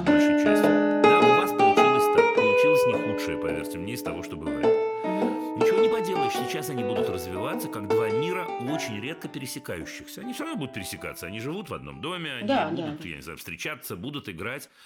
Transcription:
0.06 0.59 E2 medium
0.06 0.63 D4 medium
0.46 4.65 G#3 soft
0.63 1.17 E3 medium
0.63 2.33 D4 soft
1.04 1.21 G#4 loud
1.20 1.73 B2 medium
1.20 1.38 G#4 loud
1.59 1.70 G4 medium
1.77 2.31 E3 medium
1.77 2.16 G#4 loud
2.18 2.28 A#4 medium
2.35 2.88 E2 medium
2.35 3.51 B4 loud
2.93 3.46 E3 medium
2.93 4.45 D4 soft
3.49 4.03 B2 medium
4.06 4.60 E3 medium
4.46 4.62 D4 soft
4.63 5.17 B2 medium
4.63 5.60 A4 medium
5.04 6.34 D#4 soft
5.22 5.75 B3 medium
5.61 5.76 A4 loud
5.77 6.33 B2 medium
5.77 6.15 A4 loud
6.15 6.27 G4 loud
6.34 6.76 B3 medium
6.34 7.31 F#4 medium
6.77 7.00 B3 soft
6.96 7.48 B2 medium
6.96 7.89 A4 medium
7.35 8.67 D#4 soft
7.53 8.06 B3 medium
7.90 8.09 A4 loud
8.10 8.62 B2 medium
8.10 8.48 A4 loud
8.48 8.66 G4 loud
8.67 9.05 C#3 medium
8.67 9.24 F#4 medium
9.06 9.24 D#3 medium
9.24 9.77 E2 medium
9.24 9.81 D4 medium
9.81 10.34 E3 medium
9.81 10.36 D4 soft
10.23 10.78 G4 loud
10.38 10.91 A2 medium
10.38 10.96 E4 soft
10.79 10.96 G4 loud
10.95 11.48 E3 medium
10.95 11.53 E4 medium
11.53 12.06 E2 medium
11.53 11.70 G4 medium
11.92 12.10 G4 medium
12.09 12.62 E3 medium
12.09 12.48 G#4 loud
12.48 12.67 E4 medium
12.66 13.19 B2 medium
12.66 13.73 D#4 medium
13.04 13.14 G#3 soft
13.14 13.22 B3 soft
13.23 13.73 B3 medium

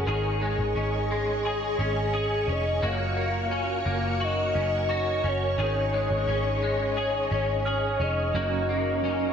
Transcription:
0.00 0.14 A#3 medium
0.00 0.75 C#4 medium
0.00 2.53 G#4 medium
0.00 9.32 C#5 medium
0.00 9.32 C#6 medium
0.07 0.56 G#1 medium
0.07 2.83 D#3 medium
0.07 2.80 G#4 medium
0.07 1.44 G#4 medium
0.07 2.80 D#5 medium
0.41 1.10 G#3 medium
0.58 0.75 G#1 medium
0.75 1.75 G#1 medium
0.75 1.79 C#4 medium
1.11 2.82 G#3 medium
1.45 2.12 G#4 medium
1.79 2.45 G#1 medium
1.79 2.48 C#4 medium
2.14 2.82 G#4 medium
2.48 2.81 F1 medium
2.48 3.51 C#4 medium
2.52 2.88 D#5 medium
2.82 3.82 F#1 medium
2.82 3.16 A#3 medium
2.82 5.55 F#4 medium
2.82 4.19 F#4 medium
2.82 5.56 A#4 medium
2.86 4.25 F5 loud
3.17 3.84 A#3 medium
3.51 4.54 C#4 medium
3.85 4.52 F#1 medium
3.85 5.65 A#3 medium
4.20 4.88 F#4 medium
4.20 5.29 D#5 loud
4.55 5.21 F#1 medium
4.55 5.24 C#4 medium
4.89 5.58 F#4 medium
4.89 5.89 C#6 medium
5.24 5.57 F#1 medium
5.24 6.27 C#4 medium
5.24 8.04 C#5 loud
5.58 6.07 G#1 medium
5.58 8.34 D#3 medium
5.58 8.32 G#4 medium
5.58 6.96 G#4 medium
5.58 8.32 D#5 medium
5.93 6.61 G#3 medium
6.10 6.27 G#1 medium
6.27 7.27 G#1 medium
6.27 7.30 C#4 medium
6.63 8.34 G#3 medium
6.97 7.65 G#4 medium
7.31 7.97 G#1 medium
7.31 8.00 C#4 medium
7.65 8.35 G#4 medium
7.65 8.65 F6 medium
8.00 8.33 F1 medium
8.00 9.03 C#4 soft
8.00 9.32 D#5 loud
8.33 9.32 F#1 medium
8.33 9.01 F#3 medium
8.33 8.68 A#3 medium
8.33 9.03 C#4 medium
8.33 9.32 F#4 medium
8.33 9.04 F#4 medium
8.33 9.32 A#4 medium
8.33 9.05 A#4 medium
8.69 9.32 A#3 medium
9.02 9.32 F#3 medium
9.02 9.32 C#4 medium
9.02 9.32 F#4 medium
9.06 9.32 A#4 medium

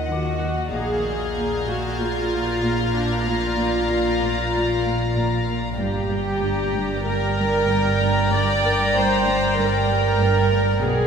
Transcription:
0.00 0.70 D#2 soft
0.00 0.74 D#2 medium
0.00 0.69 D#3 medium
0.00 0.69 D#5 soft
0.00 0.38 F#5 soft
0.00 0.69 F#5 medium
0.00 0.70 F#5 soft
0.10 0.29 D#3 medium
0.10 0.70 F#4 medium
0.10 1.97 D6 soft
0.41 0.60 D#3 soft
0.72 5.82 A#1 medium
0.72 5.79 A#1 medium
0.72 5.78 A#2 medium
0.72 0.92 A#2 medium
0.72 1.68 G#4 medium
0.72 5.75 D5 medium
0.72 5.75 F5 medium
0.72 5.75 A#5 medium
0.72 5.44 F6 soft
0.72 4.81 G6 soft
0.72 4.18 G#6 soft
1.05 1.24 A#2 soft
1.37 1.56 A#2 soft
1.67 1.87 A#2 medium
1.67 2.00 F#4 medium
1.67 3.53 F5 soft
1.99 2.18 A#2 soft
1.99 2.94 F4 medium
2.31 2.50 A#3 soft
2.63 2.82 A#2 medium
2.94 3.14 A#2 soft
2.94 3.25 D4 medium
3.26 3.46 A#2 medium
3.26 3.89 F4 medium
3.58 3.77 A#2 soft
3.90 4.09 A#2 medium
3.90 4.83 F4 medium
4.22 4.41 A#2 medium
4.54 4.73 A#2 medium
4.85 5.04 A#3 medium
5.17 5.35 A#2 medium
5.48 5.67 A#2 medium
5.78 10.80 G1 medium
5.78 10.86 G1 medium
5.78 10.80 G2 medium
5.78 5.98 G2 medium
5.78 7.01 G4 medium
5.78 10.80 D5 medium
5.78 10.80 G5 medium
5.78 10.80 A#5 medium
6.10 6.29 G2 medium
6.42 6.61 G2 medium
6.73 6.92 G2 medium
7.06 7.25 G2 medium
7.06 8.32 A#4 loud
7.38 7.56 G3 medium
7.68 7.87 G2 medium
8.00 8.19 G2 medium
8.31 8.51 G2 medium
8.31 8.93 D5 loud
8.64 8.82 G2 medium
8.64 10.50 A#4 medium
8.95 9.14 G2 medium
8.95 9.58 C5 medium
9.27 9.45 G2 medium
9.57 9.76 G2 medium
9.57 10.84 A#4 loud
9.89 10.08 G3 medium
10.20 10.39 G2 medium
10.52 10.71 G2 medium
10.84 11.06 B1 medium
10.84 11.03 B2 medium
10.84 11.06 B2 medium
10.84 11.06 G#4 loud
10.84 11.06 D5 medium
10.84 11.06 F#5 medium
10.84 11.06 D6 soft

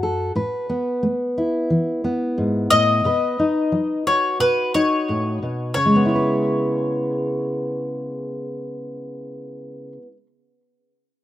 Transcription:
0.00 0.30 F#2 medium
0.00 0.28 C#4 medium
0.00 0.31 F#4 medium
0.00 0.31 A4 medium
0.35 0.95 A2 medium
0.35 3.06 B4 medium
0.69 2.04 B3 soft
1.03 1.63 A3 medium
1.38 3.01 E4 soft
1.70 2.30 E3 medium
2.04 3.38 B3 soft
2.38 2.71 G#2 medium
2.70 3.04 A2 soft
2.70 4.07 D#5 medium
3.05 3.65 B2 medium
3.05 5.72 B4 medium
3.39 4.74 D#4 soft
3.72 4.33 F#3 soft
4.07 5.71 F#4 soft
4.07 4.40 C#5 medium
4.40 5.00 B2 soft
4.40 4.74 B4 medium
4.74 5.71 D#4 soft
4.74 5.37 C#5 medium
5.09 5.42 A2 soft
5.43 5.76 B2 soft
5.74 9.97 C#3 soft
5.74 9.92 C#5 medium
5.86 10.02 G#3 soft
5.96 10.07 B3 soft
6.05 10.12 E4 soft
6.15 10.17 B4 soft

